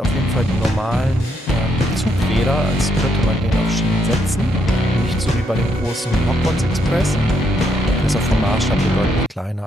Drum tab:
HH |o-o-o-o-o-o-o-o-|o-o-o-o-o-o-o-o-|o-o-o-o-o-o-o-o-|o-o-o-o-o-o-----|
SD |----o-------o---|----o-------o---|----o-------oo--|----o-------o---|
T1 |----------------|----------------|----------------|-------------o--|
T2 |----------------|----------------|----------------|--------------o-|
FT |----------------|----------------|----------------|---------------o|
BD |o---------o----o|o--o--o-o-------|o---------o----o|o-o---o--o------|